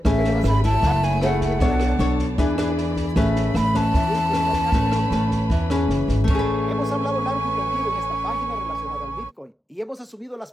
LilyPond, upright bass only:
\new Staff \with { instrumentName = "Upright bass" } { \clef bass \time 4/4 \key a \major \tempo 4 = 154 a,,4 gis,,4 fis,,2 | b,,4 b,,4 e,2 | a,,4 a,,4 e,2 | a,,4 a,,4 e,4 fis,,8 gis,,8 |
a,,1~ | a,,1 | }